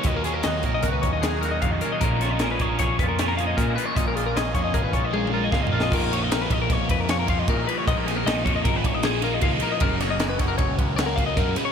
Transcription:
<<
  \new Staff \with { instrumentName = "Clean electric guitar" } { \time 5/4 \key bes \phrygian \tempo 4 = 154 ees''16 bes'16 aes'16 bes'16 ees''8 des''16 ees''16 bes'16 ces''16 des''16 ees''16 aes'8 bes'16 ees''16 f''16 ees''16 bes'16 ees''16 | bes'8 des''16 ees''16 bes'16 ces''16 des''16 bes'16 des''8 ces''16 bes'16 des''16 bes'16 f''16 ees''16 bes'8 ces''16 des''16 | ees''16 bes'16 aes'16 bes'16 ees''8 des''16 ees''16 bes'16 ces''16 des''16 ees''16 aes'8 bes'16 ees''16 f''16 ees''16 bes'16 ees''16 | bes'8 des''16 ees''16 bes'16 ces''16 ees''16 bes'16 des''8 ces''16 bes'16 des''16 bes'16 f''16 ees''16 bes'8 ces''16 des''16 |
ees''16 bes'16 aes'16 bes'16 ees''8 des''16 ees''16 bes'16 ces''16 des''16 ees''16 aes'8 bes'16 ees''16 f''16 ees''16 bes'16 ees''16 | bes'8 des''16 ees''16 bes'16 ces''16 des''16 bes'16 des''8 ces''16 bes'16 des''16 bes'16 f''16 ees''16 bes'8 ces''16 des''16 | }
  \new Staff \with { instrumentName = "Clean electric guitar" } { \time 5/4 \key bes \phrygian << { r8 des'8 ges'8 bes'8 ges'8 des'4 ges'4 des'8 | r8 f'8 aes'8 aes'8 aes'8 f'4 aes'4 f'8 | r8 f'8 aes'8 aes'8 aes'8 f'4 f'16 aes'8. f'8 | r1 r4 |
r1 r4 | r1 r4 | } \\ { <ees, ees>4 ees4. bes,4. ees,4 | bes,4 des'4. bes,4. bes,4 | bes,4 des'4. bes,4. bes,4~ | bes,1~ bes,4 |
r1 r4 | r1 r4 | } >> }
  \new Staff \with { instrumentName = "Overdriven electric guitar" } { \time 5/4 \key bes \phrygian <ees, bes, ees ges bes ees'>8 <ees ges bes ees'>8 <ees, bes, ees ges bes ees'>8 <ees ges bes ees'>4. <ees ges bes ees'>8 <ees ges bes ees'>8 <ees, bes, ees ges bes ees'>8 <ees ges bes ees'>8 | <bes, f bes des' f'>8 <bes des' f'>8 <bes, f bes des' f'>8 <bes des' f'>4. <f bes des' f'>8 <bes des' f'>8 <bes, f bes des' f'>8 <bes des' f'>8 | <bes, f bes des' f'>8 <bes des' f'>8 <bes, f bes des' f'>8 <bes des' f'>4. <f bes des' f'>8 <bes des' f'>8 <bes, f bes des' f'>8 <bes des' f'>8 | <bes, f bes ees' f'>8 <bes ees' f'>8 <bes, f bes ees' f'>8 <bes ees' f'>4. <f bes ees' f'>8 <bes ees' f'>8 <bes, f bes ees' f'>8 <bes ees' f'>8 |
<bes, f bes ees' f'>8 <bes ees' f'>8 <bes, f bes ees' f'>8 <bes ees' f'>4. <f bes ees' f'>8 <bes ees' f'>8 <bes, f bes ees' f'>8 <bes ees' f'>8 | <ges, des ges bes des' ges'>8 <ges bes des' ges'>8 <ges, des ges bes des' ges'>8 <ges bes des' ges'>4. <ges bes des' ges'>8 <ges bes des' ges'>8 <ges, des ges bes des' ges'>8 <ges bes des' ges'>8 | }
  \new Staff \with { instrumentName = "Picked electric bass" } { \clef bass \time 5/4 \key bes \phrygian ees,4 ees,8 bes,,8 des,8 ees,4. f,8 r8 | bes,,4. bes,,8 bes,,8 f,4. bes,8 r8 | bes,,4 bes,,8 f,8 aes,,8 bes,,4. des,8 bes,,8 | bes,,4. bes,,8 bes,,8 f,4. bes,8 r8 |
bes,,4 bes,,8 f,8 aes,,8 bes,,4. des,8 r8 | ges,,4. ges,,8 ges,,8 des,4. ges,8 r8 | }
  \new DrumStaff \with { instrumentName = "Drums" } \drummode { \time 5/4 <hh bd>8 hh8 <hh sn>8 <hh bd>8 <hh bd sn>8 <hh bd>8 <hh sn>8 <hh sn>8 <hh bd>8 hh8 | <hh bd>8 <hh sn>8 <hh sn>8 <hh bd>8 <hh bd sn>8 <hh bd>8 <hh sn>8 hh8 <hh bd sn>8 hh8 | <hh bd>8 hh8 <hh sn>8 <hh bd>8 <hh bd>8 <hh bd>8 \tuplet 3/2 { tommh8 tommh8 r8 <bd sn>8 tomfh8 sn8 } | <cymc bd>8 cymr8 <cymr sn>8 <bd cymr>8 <bd cymr sn>8 <bd cymr>8 <cymr sn>8 <bd cymr>8 <bd cymr>8 cymr8 |
<bd cymr>8 <cymr sn>8 <cymr sn>8 <bd cymr>8 <bd cymr>8 <bd cymr>8 <cymr sn>8 <cymr sn>8 <bd cymr>8 cymr8 | <bd cymr>8 <cymr sn>8 <cymr sn>8 <bd cymr sn>8 <bd cymr>8 <bd cymr>8 <cymr sn>8 <bd cymr>8 <bd cymr sn>8 <cymr sn>8 | }
>>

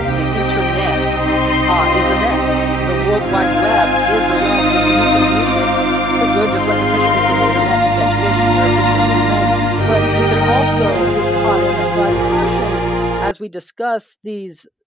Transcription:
<<
  \new Staff \with { instrumentName = "Violin section" } { \time 3/4 \key bes \mixolydian \tempo 4 = 55 g''4 c'''4. r8 | aes''4 ees'''4 d'''4 | c'''4 bes''2 | g''4 f''4 d''4 | }
  \new Staff \with { instrumentName = "Violin section" } { \time 3/4 \key bes \mixolydian << { ees''2. | f''2. | f''2. | ees''4 c''4 bes'4 | } \\ { g'2. | f'2. | f'2. | bes'4 aes'2 | } >> }
  \new Staff \with { instrumentName = "Cello section" } { \time 3/4 \key bes \mixolydian g'4 ees'8 f'8 ees'8 g'8 | f'4 ees'4 f'4 | aes'8 bes'8 f'2 | g'8 bes'8 aes'4 g'8 f'8 | }
  \new Staff \with { instrumentName = "Viola section" } { \time 3/4 \key bes \mixolydian << { ees'2. | ees'2.~ | ees'4 d'2 | ees'4 f'2 | } \\ { c'2. | c'2.~ | c'4 bes2~ | bes4 f2 | } >> }
  \new Staff \with { instrumentName = "Double bass section" } { \clef bass \time 3/4 \key bes \mixolydian c,2. | aes,,2. | aes,,2. | g,,4 aes,,4 bes,,4 | }
>>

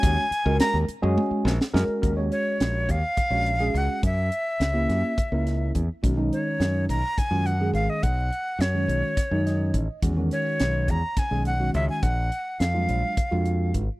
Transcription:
<<
  \new Staff \with { instrumentName = "Flute" } { \time 7/8 \key ees \minor \tempo 4 = 105 aes''4 bes''8 r2 | r8 des''4 f''4. ges''8 | fes''2. r8 | r8 cis''4 bes''8 gis''8 fis''8 f''16 dis''16 |
fis''4 cis''2 r8 | r8 cis''4 bes''8 gis''8 ges''8 e''16 gis''16 | ges''4 f''2 r8 | }
  \new Staff \with { instrumentName = "Tine electric piano" } { \time 7/8 \key ees \minor << { r2. r8 | r2. r8 | r2. r8 | r2. r8 |
r2 r8 dis''4 | r2. r8 | r2. r8 | } \\ { <aes des' ges' des''>16 r8 <aes des' ges' bes'>8. r16 <aes des' ges' aes'>8. r8 <aes des' ges' bes'>8 | <aes des' ges' bes'>16 <aes des' ges' des''>4. r8 <aes des' ges' des''>16 r16 <aes des' ges' aes'>8. | r4 r16 <bes des' fes' g'>8. r16 <bes des' fes' bes'>8. r8 | <dis gis cis' fis'>16 <dis gis cis' dis'>4. r8 <dis gis cis' f'>16 r16 <dis gis cis' gis'>8. |
r4 r16 <dis gis cis' fis'>8. r16 <dis gis cis' dis'>8. r8 | <ees gis cis' ges'>16 <ees gis cis' ges'>4. r8 <ees gis cis' gis'>16 r16 <ees gis cis' ges'>8. | r4 r16 <ges aes d' f'>8. r16 <aes d' f' ges'>8. r8 | } >> }
  \new Staff \with { instrumentName = "Fingered electric bass" } { \clef bass \time 7/8 \key ees \minor ees,16 r8 des,16 r16 ees,16 r16 ges,16 r8 bes,,16 r16 ges,16 r16 | ees,8 r8 bes,,8 ees,16 r8 bes,,8. des,16 r16 | ges,8 r8 des,8 ges,16 r8 des,8. fes,16 r16 | b,,8 r8 fis,8 b,,16 r8 fis,8. gis,,16 r16 |
b,,8 r8 fis,8 b,,16 r8 fis,8. a,,16 r16 | e,8 r8 b,,8 e,16 r8 b,,8. cis,16 r16 | bes,,8 r8 f,8 bes,,16 r8 f,8. aes,,16 r16 | }
  \new DrumStaff \with { instrumentName = "Drums" } \drummode { \time 7/8 <hh bd>8 hh8 <hh sn>8 hh8 tommh8 sn16 sn16 sn8 | <hh bd>8 hh8 <hh sn>8 <hh bd>8 <hh bd>8 hh8 hh8 | <hh bd>8 hh8 <hh sn>8 <hh sn>8 <hh bd>8 <hh sn>8 <hh bd>8 | <hh bd>8 hh8 <hh sn>8 <hh bd>8 <hh bd>8 hh8 hh8 |
<hh bd>8 hh8 <hh sn>8 hh8 <hh bd sn>8 <hh sn>8 <hh bd>8 | <hh bd>8 hh8 <hh sn>8 <hh bd>8 <hh bd sn>8 hh8 hh8 | <hh bd>8 hh8 <hh sn>8 hh8 <hh bd>8 hh8 <hh bd>8 | }
>>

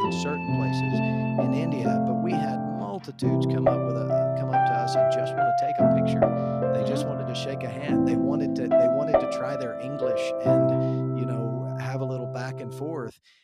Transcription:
<<
  \new Staff \with { instrumentName = "Tin whistle" } { \time 3/4 \key c \major \tempo 4 = 69 a''2 r4 | r2. | r2. | r2. |
r2. | }
  \new Staff \with { instrumentName = "Felt piano" } { \time 3/4 \key c \major r4. d''8 f''8 g''8 | r4 d''8 e''8 g''8 e''8 | f''8 e''8 d''8 c''4 r8 | r4 e''8 d''4 c''8 |
e''4 r2 | }
  \new Staff \with { instrumentName = "Felt piano" } { \clef bass \time 3/4 \key c \major f,8 c8 a8 c'8 a8 d'8 | r8 <c e g>8 r2 | r8 <f, c a>8 r2 | <a, e c'>8 r2 r8 |
<c g e'>2. | }
>>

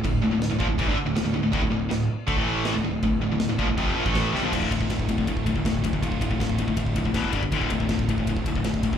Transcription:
<<
  \new Staff \with { instrumentName = "Distorted electric guitar" } { \clef bass \time 4/4 \key d \minor \tempo 4 = 160 <d, a,>8 <d, a,>16 <d, a,>8 <d, a,>16 <bes, f>16 <d, a,>16 <a, e>16 <g, d>16 r16 <d, a,>16 <d, a,>16 <d, a,>16 <d, a,>16 <d, a,>16 | <d, a,>16 <d, a,>16 <d, a,>8 <d, a,>8 r8 <d a>16 <a, e a>4 <d, a,>16 <d, a,>8 | <d, a,>8 <d, a,>16 <d, a,>8 <d, a,>16 <bes, f>16 <d, a,>16 <f, c f>8 <bes, f>16 <a, e a>8. <c g>16 <bes, f>16 | <d, a, d>8 <d, a,>16 <d, a,>16 <d, a,>8 <d, a,>16 <d, a,>16 <d, a,>8 <d, a,>16 <d, a,>16 <d, a,>8 <d, a,>16 <d, a,>16 |
<d, a,>8 <d, a,>16 <d, a,>16 <d, a,>8 <d, a,>16 <d, a,>16 <d, a,>8 <d, a,>16 <d, a,>16 <e, b, e>8 <g, d g>16 <g, d>16 | <d, a, d>8 <d, a,>16 <d, a,>16 <d, a,>8 <d, a,>16 <d, a,>16 <d, a,>8 <d, a,>16 <d, a,>16 <d, a,>8 <d, a,>16 <d, a,>16 | }
  \new Staff \with { instrumentName = "Distorted electric guitar" } { \clef bass \time 4/4 \key d \minor <d, a,>8 <d, a,>16 <d, a,>8 <d, a,>16 <bes, f>16 <d, a,>16 <a, e>16 <g, d>16 r16 <d, a,>16 <d, a,>16 <d, a,>16 <d, a,>16 <d, a,>16 | <d, a,>16 <d, a,>16 <d, a,>8 <d, a,>8 r8 <d a>16 <a, e a>4 <d, a,>16 <d, a,>8 | <d, a,>8 <d, a,>16 <d, a,>8 <d, a,>16 <bes, f>16 <d, a,>16 <f, c f>8 <bes, f>16 <a, e a>8. <c g>16 <bes, f>16 | r1 |
r1 | r1 | }
  \new Staff \with { instrumentName = "Overdriven electric guitar" } { \clef bass \time 4/4 \key d \minor <d, a,>8 <d, a,>16 <d, a,>8 <d, a,>16 <bes, f>16 <d, a,>16 <a, e>16 <g, d>16 r16 <d, a,>16 <d, a,>16 <d, a,>16 <d, a,>16 <d, a,>16 | <d, a,>16 <d, a,>16 <d, a,>8 <d, a,>8 r8 <d a>16 <a, e a>4 <d, a,>16 <d, a,>8 | <d, a,>8 <d, a,>16 <d, a,>8 <d, a,>16 <bes, f>16 <d, a,>16 <f, c f>8 <bes, f>16 <a, e a>8. <c g>16 <bes, f>16 | <d, a, d a f'>1 |
<d, a, d a f'>2. r4 | <d, a, d a f'>1 | }
  \new Staff \with { instrumentName = "Picked electric bass" } { \clef bass \time 4/4 \key d \minor d,,8 d,,16 d,,8 d,,16 bes,,16 d,,16 a,,16 g,,16 r16 d,,16 d,,16 d,,16 d,,16 d,,16 | d,,16 d,,16 d,,8 d,,8 r8 d,16 a,,4 d,,16 d,,8 | d,,8 d,,16 d,,8 d,,16 bes,,16 d,,16 f,,8 bes,,16 a,,8. c,16 bes,,16 | d,,4 d,,8 d,,8 d,,8 d,,8 d,,8 d,,8 |
d,,4 d,,8 d,,8 d,,8 f,,8 e,,8 g,,8 | d,,4 d,,8 d,,8 d,,8 d,,8 d,,8 d,,8 | }
  \new DrumStaff \with { instrumentName = "Drums" } \drummode { \time 4/4 <cymc bd>4 <cymc sn>8 bd8 <cymc bd>4 <cymc sn>4 | <cymc bd>4 <cymc sn>4 <cymc bd>4 <cymc sn>4 | <cymc bd>4 <cymc sn>8 bd8 <cymc bd>8. bd16 <cymc sn>8 sn8 | <cymc bd>16 bd16 <bd cymr>16 bd16 <bd cymr sn>16 bd16 <bd cymr>16 bd16 <bd cymr>16 bd16 <bd cymr>16 bd16 <bd cymr sn>16 bd16 <bd cymr>16 bd16 |
<bd cymr>16 bd16 <bd cymr>16 bd16 <bd cymr sn>16 bd16 <bd cymr>16 bd16 <bd cymr>16 bd16 <bd cymr>16 bd16 <bd cymr sn>16 bd16 <bd cymr>16 bd16 | <bd cymr>16 bd16 <bd cymr>16 bd16 <bd cymr sn>16 bd16 <bd cymr>16 bd16 <bd cymr>16 bd16 <bd cymr>16 bd16 <bd cymr sn>16 bd16 <bd cymr>16 bd16 | }
>>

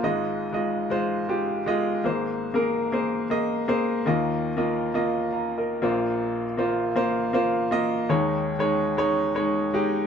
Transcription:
<<
  \new Staff \with { instrumentName = "Upright piano" } { \time 4/4 \key ees \mixolydian \tempo 4 = 119 << { r1 | r1 | r2 r8 <f'' bes''>8 <bes' ees''>4 | r1 |
r1 | } \\ { <aes f' ees''>8. r16 <aes f' ees''>8 r16 <aes f' c''>8 r16 <aes f' g'>8 r16 <aes f' ees''>8 r16 | <bes aes' c''>8. r16 <bes aes' bes'>8 r16 <bes aes' c''>8 r16 <bes aes' ees''>8 r16 <bes aes' c''>8 r16 | <bes f' ees''>8. r16 <bes f' ees''>8 r16 <bes f' ees''>8 r4 r16 <bes f' c''>8~ | <bes f' c''>8. r16 <bes f' c''>8 r16 <bes f' c''>8 r16 <bes f' c''>8 r16 <bes f' ees''>8 r16 |
<aes ees' des''>8. r16 <aes ees' des''>8 r16 <aes ees' des''>8 r16 <aes ees' des''>8 r16 <aes ees' g'>8 r16 | } >> }
  \new Staff \with { instrumentName = "Upright piano" } { \clef bass \time 4/4 \key ees \mixolydian <aes,, aes,>1 | <aes,, aes,>1 | <ees, ees>2.~ <ees, ees>8 <bes,, bes,>8~ | <bes,, bes,>2.~ <bes,, bes,>8 r8 |
<ees, ees>1 | }
>>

